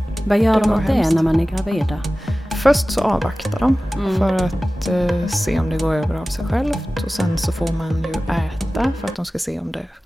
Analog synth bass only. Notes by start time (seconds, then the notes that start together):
0.07 G#1
0.17 G#1
0.64 F#1
0.78 G#1
1.01 G#1
1.25 D#1
1.48 G#1
1.95 G#1
2.04 G#1
2.51 F#1
2.65 G#1
2.89 G#1
3.12 D#1
3.45 G#2
3.59 G#1
3.82 G#1
3.92 G#1
4.39 F#1
4.53 G#1
4.76 G#1
4.99 D#1
5.32 G#2
5.46 G#1
5.70 G#1
5.79 G#1
6.26 F#1
6.40 G#1
6.64 G#1
6.87 D#1
7.20 G#2
7.34 G#1
7.57 G#1
7.67 G#1
8.14 F#1
8.28 G#1
8.51 G#1
8.61 G#1
8.74 F#1